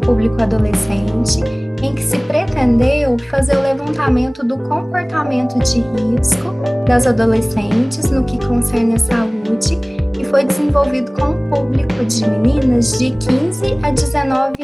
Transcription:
0.02 A1 A2 A3 G4, kick, closed hi-hat
0.06 D#4 G4 C5
0.39 closed hi-hat
0.55 A2 A3 D#4 G4, kick
0.60 D#5
0.74 finger snap, snare, closed hi-hat
1.05 A2 A3 D#4 G4, closed hi-hat
1.10 A4
1.29 G1, kick
1.41 C5
1.46 closed hi-hat
1.78 A1, closed hi-hat
2.11 B4, finger snap, snare, closed hi-hat
2.45 F1 A2 A3 D#4 G4, closed hi-hat
2.50 D#5
2.81 A#1 A#4, kick, closed hi-hat
3.18 closed hi-hat
3.38 kick
3.51 A#4, finger snap, snare, closed hi-hat
3.83 A#2 A#3 D4 A4, closed hi-hat
3.88 C5, snare
4.06 A#1 A4, kick
4.55 A2 A3 C4 G4
4.60 B4
4.91 E5
5.12 F#5
5.25 D5 G5
5.59 A1 A2 A3 C4 G4 C5, kick, closed hi-hat
5.64 C5
5.94 B4, closed hi-hat
6.14 A2 A3 C4 G4, kick
6.19 D5
6.32 finger snap, snare, closed hi-hat
6.58 A2 A3 C#5
6.63 C4 G4 D5, closed hi-hat
6.87 B1, kick
6.99 C5
7.04 closed hi-hat
7.34 A4, closed hi-hat
7.56 A1
7.71 finger snap, snare, closed hi-hat
8.02 G1 G3 D4 F#4 A4 F#5, kick, closed hi-hat
8.07 B4
8.39 G1 G4, closed hi-hat
8.74 A4, closed hi-hat
8.96 kick
9.09 B4, finger snap, snare, closed hi-hat
9.42 G3 D4 F#4 A4, closed hi-hat
9.47 D5
9.66 kick
9.83 closed hi-hat
9.99 kick
10.13 G3 D4 F#4 A4, closed hi-hat
10.17 A#4
10.24 D5
10.48 C5, finger snap, snare, closed hi-hat
10.69 kick
10.83 D5, closed hi-hat
11.18 A1 A2 A3 D#4 C5, kick, closed hi-hat
11.22 G4 C5
11.52 B4, closed hi-hat
11.73 A2 A3 D#4 G4, kick
11.78 B4
11.90 finger snap, snare, closed hi-hat
12.22 A2 A3 D#4 G4 D5, closed hi-hat
12.27 A4
12.45 B1, kick
12.52 D5
12.57 C5
12.62 closed hi-hat
12.92 A4, closed hi-hat
13.14 A1
13.26 B4, finger snap, snare
13.31 closed hi-hat
13.62 F1 A2 A3 D#4 C5, closed hi-hat
13.66 G4 C5
13.97 A#1 A#4, kick, closed hi-hat
14.31 D5, closed hi-hat

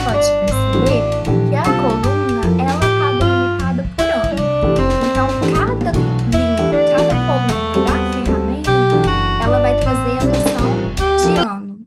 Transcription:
0.08 G1, ride
0.13 D4
0.48 G#1 C4, hi-hat pedal, ride
0.73 E3 A3 D4 F#4, ride
0.86 A1 D4, hi-hat pedal, ride
1.12 ride
1.25 A#1 E3 A3 D4 G4, ride
1.64 C2 D3 G3 C4 F4 A4, hi-hat pedal, ride
1.90 ride
2.03 G2 G4, ride
2.29 muted upright bass stroke, ride
2.42 F2 F3 E4 A4 A#4, ride
2.68 snare, ride
2.81 A2 G4, hi-hat pedal, ride
3.20 G2 F4, ride
3.59 F2, ride
3.85 muted upright bass stroke, kick
3.98 D2 E4, hi-hat pedal, ride
4.24 kick, ride
4.32 C#4
4.37 C2 D4, ride
4.63 E3 A3 D4 G4, kick
4.76 F1 C4, ride
4.89 snare
5.01 snare, ride
5.15 G1, ride
5.28 snare
5.41 E3 A3 D4 G4, muted upright bass stroke, snare
5.54 A1, hi-hat pedal, high tom
5.67 high tom
5.81 high tom
5.93 B1 E3 A3 D4 F#4, kick, crash
6.19 ride
6.32 E2 E4, hi-hat pedal, ride
6.57 E3 A3 D4 G4, ride
6.71 D2 D4
6.96 E3 A3 D4 F#4, muted upright bass stroke, snare
7.10 B1 B3, ride
7.49 E2 A3, hi-hat pedal, ride
7.74 G3 C4 F#4 A4, ride
7.87 D#2 B3, hi-hat pedal, ride
8.12 ride
8.25 D2 G3 C4 F#4 A4, ride
8.64 B1 G4, hi-hat pedal, ride
8.90 E3 A3 D4 F#4, ride
9.04 F#1 F#4, ride
9.42 G1, ride
9.46 D4
9.81 A1, ride
9.86 C4
10.20 B1 D3 G3 C4 E4, hi-hat pedal
10.24 D4
10.33 snare
10.45 muted upright bass stroke, snare
10.58 A#1 G3 C4 F4 A#4, kick, crash
10.72 A1
10.85 F1
10.97 D2 G4, hi-hat pedal, ride
11.22 F3 A#3 E4 A4, ride
11.36 E2 F4, ride

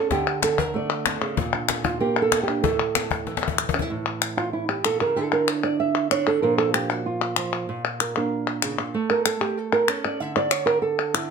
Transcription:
Already playing: A4 C#5
0.11 D3 G4, cajon bass, cajon slap
0.42 A4, cajon slap, clap
0.59 A#4, cajon bass
0.74 A3 D5
1.06 D3, cajon slap, clap
1.21 C#3
1.37 A#2 F4, cajon bass
1.54 D4
1.69 cajon slap, clap
1.84 F4, cajon bass
2.00 A#3 G4
2.22 A4
2.32 cajon slap, clap
2.43 G4
2.49 D4
2.63 A2 A4, cajon bass
2.95 cajon slap, clap
3.11 cajon bass
3.27 E3, cajon slap
3.37 cajon slap
3.48 cajon bass
3.58 clap
3.69 cajon bass
3.74 C#4
3.79 E4, cajon bass
3.90 A2
4.22 clap
4.37 F4, clap
4.53 E4
4.69 G4
4.84 A#2 A4, clap
5.01 C#3 A#4
5.16 D3 D4 E4 A4
5.33 A#4
5.48 C#5, clap
5.63 D5, clap
5.80 E5
6.11 D4 C#5, clap
6.27 A4
6.42 A#2 F3 A#3 D4 A#4
6.58 A4
6.74 G4, clap
6.90 F#4, clap
7.06 F4
7.36 F3, clap
7.69 A#2
8.00 A#4, clap
8.16 A#3 D4 A#4
8.62 C#3, clap
8.78 A#2, clap
8.94 A3
9.10 A#4
9.26 A4, clap
9.41 G4
9.57 A4
9.73 A#4
9.88 C#4 C#5, clap
10.05 D5
10.20 D3 E5
10.36 D5
10.51 C#5, clap
10.66 A#4
10.82 A4
11.14 D3 E4, clap

